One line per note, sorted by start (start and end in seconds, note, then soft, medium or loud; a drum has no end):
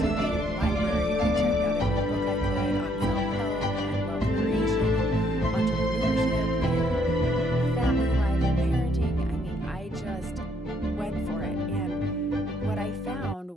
0.00 1.83 D1 medium
0.00 0.08 D2 medium
0.00 1.82 F3 medium
0.00 4.22 D4 medium
0.00 0.62 D4 medium
0.00 1.82 A4 medium
0.00 4.22 D5 medium
0.00 0.22 E5 loud
0.00 0.08 F5 medium
0.00 0.08 A5 medium
0.00 0.22 E6 medium
0.00 taiko medium
0.17 0.24 D2 medium
0.17 0.23 D5 medium
0.17 0.23 F5 soft
0.22 0.42 D5 medium
0.22 0.42 D6 medium
0.32 0.38 D2 medium
0.32 0.39 D2 soft
0.32 0.38 A4 medium
0.32 0.38 D5 soft
0.42 0.62 C5 medium
0.42 0.62 C6 medium
0.61 0.68 D2 medium
0.61 0.92 F4 medium
0.61 1.80 D5 loud
0.61 0.67 F5 medium
0.61 0.67 A5 medium
0.61 1.80 D6 medium
0.61 taiko medium
0.76 0.83 D2 soft
0.76 0.82 D5 medium
0.76 0.82 F5 soft
0.90 0.98 D2 medium
0.90 0.99 D2 medium
0.90 1.22 A3 medium
0.90 0.96 A4 medium
0.90 0.96 D5 medium
1.20 1.28 D2 medium
1.20 1.52 B3 medium
1.20 1.26 F5 medium
1.20 1.26 A5 medium
1.35 1.43 D2 soft
1.35 1.41 D5 medium
1.35 1.41 F5 medium
1.50 1.58 D2 soft
1.50 1.82 A3 medium
1.50 1.56 A4 medium
1.50 1.56 D5 soft
1.80 1.87 G1 medium
1.80 4.23 G1 medium
1.80 1.88 G2 medium
1.80 4.22 G3 medium
1.80 3.00 G3 medium
1.80 4.22 G4 medium
1.80 3.01 B4 medium
1.80 1.87 G5 medium
1.80 1.86 B5 medium
1.80 3.00 B5 medium
1.80 taiko medium
1.96 2.03 G2 medium
1.96 2.03 D5 medium
1.96 2.02 G5 soft
2.11 2.18 G1 medium
2.11 2.18 G2 medium
2.11 2.18 B4 soft
2.11 2.18 D5 medium
2.26 2.33 G2 soft
2.26 2.33 D5 soft
2.26 2.32 G5 soft
2.41 2.48 G1 medium
2.41 2.48 G2 medium
2.41 2.48 G5 medium
2.41 2.48 B5 medium
2.41 taiko medium
2.57 2.63 G2 medium
2.57 2.63 D5 soft
2.57 2.63 G5 medium
2.71 2.78 G1 medium
2.71 2.78 G2 medium
2.71 2.78 B4 medium
2.71 2.77 D5 soft
3.02 3.08 G1 medium
3.02 3.08 G2 medium
3.02 3.32 E4 medium
3.02 3.90 B4 medium
3.02 3.08 G5 medium
3.02 3.08 B5 medium
3.02 3.90 B5 medium
3.02 taiko medium
3.16 3.23 G2 medium
3.16 3.22 D5 medium
3.16 3.23 G5 medium
3.31 3.38 G1 medium
3.31 3.38 G2 medium
3.31 4.22 D4 medium
3.31 3.38 B4 medium
3.31 3.38 D5 medium
3.61 3.68 G1 medium
3.61 3.68 G2 medium
3.61 3.68 G5 medium
3.61 3.68 B5 medium
3.76 3.83 G2 medium
3.76 3.82 D5 medium
3.76 3.83 G5 medium
3.92 3.98 G1 soft
3.92 3.98 G2 medium
3.92 3.98 B4 soft
3.92 3.98 D5 medium
4.21 4.28 A1 medium
4.21 6.63 A1 medium
4.21 4.28 A2 medium
4.21 9.03 E3 medium
4.21 4.52 C4 medium
4.21 9.02 E4 medium
4.21 5.38 A4 medium
4.21 6.63 A4 medium
4.21 6.63 C5 medium
4.21 4.27 E5 medium
4.21 5.37 A5 medium
4.21 4.27 C6 medium
4.21 taiko medium
4.37 4.43 A2 medium
4.37 4.43 C5 soft
4.37 4.43 A5 soft
4.51 4.58 A1 medium
4.51 4.58 A2 medium
4.51 4.81 E4 medium
4.51 4.59 A4 medium
4.51 4.59 E5 medium
4.67 4.73 A2 medium
4.67 4.74 C5 soft
4.67 4.73 A5 soft
4.81 4.88 A1 medium
4.81 4.88 A2 medium
4.81 5.12 D4 medium
4.81 4.89 E5 medium
4.81 4.89 C6 medium
4.81 taiko medium
4.97 5.03 A2 medium
4.97 5.04 C5 soft
4.97 5.04 A5 medium
5.12 5.18 A1 medium
5.12 5.18 A2 medium
5.12 5.42 C4 medium
5.12 5.18 A4 soft
5.12 5.18 E5 soft
5.41 5.48 A1 medium
5.41 5.48 A2 medium
5.41 6.02 A3 medium
5.41 6.59 C5 loud
5.41 5.48 E5 medium
5.41 6.62 C6 medium
5.41 5.48 C6 medium
5.41 taiko medium
5.57 5.63 A2 soft
5.57 5.63 C5 soft
5.57 5.63 A5 soft
5.72 5.78 A1 soft
5.72 5.78 A2 medium
5.72 5.78 A4 medium
5.72 5.79 E5 soft
6.01 6.08 A1 medium
6.01 6.08 A2 medium
6.01 6.60 C4 medium
6.01 6.08 E5 medium
6.01 6.08 C6 medium
6.17 6.23 A2 soft
6.17 6.23 C5 medium
6.17 6.23 A5 soft
6.32 6.38 A1 soft
6.32 6.38 A2 soft
6.32 6.39 A4 soft
6.32 6.39 E5 soft
6.61 6.68 E1 medium
6.61 7.83 E1 medium
6.61 6.68 E2 medium
6.61 6.92 E4 medium
6.61 9.02 G4 medium
6.61 7.79 B4 medium
6.61 7.82 B4 medium
6.61 6.68 E5 medium
6.61 6.69 G5 medium
6.61 7.82 B5 medium
6.61 taiko medium
6.77 6.83 E2 soft
6.77 6.83 B4 soft
6.77 6.83 E5 soft
6.91 6.97 E1 soft
6.91 6.98 E2 medium
6.91 7.82 D4 medium
6.91 6.98 G4 soft
6.91 6.98 B4 soft
7.07 7.13 E2 soft
7.07 7.13 B4 soft
7.07 7.13 E5 soft
7.21 7.27 E1 medium
7.21 7.28 E2 medium
7.21 7.29 E5 medium
7.21 7.29 G5 medium
7.21 taiko medium
7.37 7.43 E2 soft
7.37 7.44 B4 soft
7.37 7.44 E5 soft
7.51 7.57 E1 soft
7.51 7.58 E2 soft
7.51 7.57 G4 soft
7.51 7.58 B4 soft
7.81 7.87 C2 medium
7.81 9.02 C2 medium
7.81 7.88 C2 medium
7.81 8.70 C4 medium
7.81 8.42 E4 medium
7.81 9.02 D5 medium
7.81 7.88 D5 medium
7.81 8.42 E5 medium
7.81 7.89 G5 soft
7.81 taiko medium
7.97 8.03 C2 soft
7.97 8.03 C5 soft
7.97 8.03 E5 soft
8.11 8.17 C2 soft
8.11 8.18 C2 soft
8.11 8.18 G4 soft
8.11 8.19 D5 soft
8.41 8.47 C2 medium
8.41 8.48 C2 medium
8.41 8.48 D5 medium
8.41 8.48 G5 medium
8.57 8.63 C2 soft
8.57 8.63 C5 soft
8.57 8.63 E5 soft
8.71 8.77 C2 soft
8.71 8.78 C2 soft
8.71 8.78 G4 soft
8.71 8.78 D5 soft
9.01 11.44 D1 medium
9.01 9.07 D2 soft
9.01 9.08 D2 soft
9.01 11.39 F3 medium
9.01 9.08 D4 soft
9.01 13.35 D4 medium
9.01 9.09 A4 soft
9.01 11.39 A4 medium
9.01 13.35 D5 medium
9.01 9.08 F5 soft
9.01 taiko soft
9.01 sub drop soft
9.17 9.23 D2 soft
9.17 9.23 D4 soft
9.17 9.23 F4 soft
9.17 9.23 D5 soft
9.31 9.37 D2 soft
9.31 9.38 D2 soft
9.31 9.38 D4 soft
9.31 9.38 A4 soft
9.46 9.53 D2 soft
9.46 9.53 D4 soft
9.46 9.52 A4 soft
9.46 9.54 F5 soft
9.61 9.67 D2 soft
9.61 9.68 D2 soft
9.61 9.68 D4 soft
9.61 9.67 F4 soft
9.61 9.69 D5 soft
9.90 9.97 D2 soft
9.90 9.98 D2 soft
9.90 9.99 D4 soft
9.90 9.97 A4 soft
9.90 10.00 F5 soft
10.06 10.13 D2 soft
10.06 10.13 D4 soft
10.06 10.12 F4 soft
10.06 10.14 D5 soft
10.21 10.27 D2 soft
10.21 10.28 D2 soft
10.21 10.28 D4 soft
10.21 10.27 A4 soft
10.21 10.29 F5 soft
10.37 10.43 D2 soft
10.37 10.44 D4 soft
10.37 10.43 F4 soft
10.37 10.45 D5 soft
10.66 10.73 D2 soft
10.66 10.73 D4 soft
10.66 10.72 A4 soft
10.66 10.74 F5 soft
10.81 10.87 D2 soft
10.81 10.88 D2 soft
10.81 10.88 D4 soft
10.81 10.88 F4 soft
10.81 10.89 D5 soft
10.96 11.03 D2 soft
10.96 11.02 D4 soft
10.96 11.03 D4 soft
10.96 11.05 A4 soft
11.11 11.18 D2 soft
11.11 11.18 D4 soft
11.11 11.17 A4 soft
11.15 11.21 F5 soft
11.26 11.33 D2 soft
11.26 11.33 D4 soft
11.26 11.32 F4 soft
11.26 11.35 D5 soft
11.40 11.48 G1 soft
11.40 13.35 G1 medium
11.40 11.48 G2 soft
11.40 13.35 G3 medium
11.40 11.49 D4 soft
11.40 11.46 B4 soft
11.40 13.35 B4 medium
11.40 11.49 G5 soft
11.56 11.63 G2 soft
11.56 11.64 D4 soft
11.56 11.63 G4 soft
11.56 11.65 D5 soft
11.71 11.78 G1 soft
11.71 11.78 G2 soft
11.71 11.77 D4 soft
11.71 11.79 D4 soft
11.71 11.80 B4 soft
11.86 11.93 G2 soft
11.86 11.93 D4 soft
11.86 11.92 B4 soft
11.86 11.94 G5 soft
12.01 12.08 G1 soft
12.01 12.08 G2 soft
12.01 12.08 D4 soft
12.01 12.07 G4 soft
12.01 12.10 D5 soft
12.31 12.38 G1 medium
12.31 12.38 G2 soft
12.31 12.38 D4 soft
12.31 12.37 B4 soft
12.31 12.40 G5 soft
12.45 12.53 G2 soft
12.45 12.54 D4 soft
12.45 12.52 G4 soft
12.45 12.54 D5 soft
12.60 12.68 G1 medium
12.60 12.68 G2 medium
12.60 12.68 D4 soft
12.60 12.67 B4 soft
12.60 12.69 G5 medium
12.76 12.83 G2 soft
12.76 12.83 D4 soft
12.76 12.82 G4 soft
12.76 12.85 D5 soft
13.05 13.13 G2 soft
13.05 13.13 D4 medium
13.05 13.12 B4 soft
13.05 13.14 G5 medium
13.21 13.27 G1 soft
13.21 13.28 G2 soft
13.21 13.28 D4 soft
13.21 13.28 G4 soft
13.21 13.29 D5 soft